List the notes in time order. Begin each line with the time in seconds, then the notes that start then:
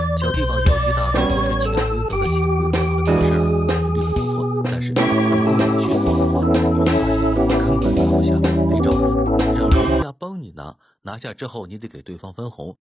Already playing: E2 D5
0.21 C5
0.34 B1, kick, open hi-hat
0.66 D5, kick, ride
1.14 G3 B3 C#4 C#5, snare
1.29 A1, kick, open hi-hat
1.65 A4
1.77 snare, closed hi-hat
2.10 G1 G4, open hi-hat
2.25 E2, kick, open hi-hat
2.73 G4, snare, closed hi-hat
3.05 E3 G#3 D4 F#4 G#4, open hi-hat
3.21 E2, kick, open hi-hat
3.68 snare, closed hi-hat
4.01 open hi-hat
4.16 B2, kick, open hi-hat
4.64 snare
4.96 A3 C#4 E4 G4 B4 C#5, snare, ride
5.12 A2
5.46 C#4 E4 A4
5.59 snare, closed hi-hat
5.84 F#4
5.91 G#2 B3 C#4 G4, open hi-hat
6.06 E2, kick, open hi-hat
6.42 C#4 E4 A4
6.54 snare, closed hi-hat
6.86 C#4 E4, snare, ride
6.90 A4
7.02 A1
7.36 B3 C#4 G4
7.49 snare, closed hi-hat
7.81 G3 C#4 E4, open hi-hat
7.97 E2, kick, open hi-hat
8.43 D#4, snare, closed hi-hat
8.49 E4
8.79 B3 C#4 G4
8.91 A1, kick, open hi-hat
9.26 C#4 E4 A4
9.39 snare, closed hi-hat
9.71 E4 G4 C5, kick, crash
9.87 C#2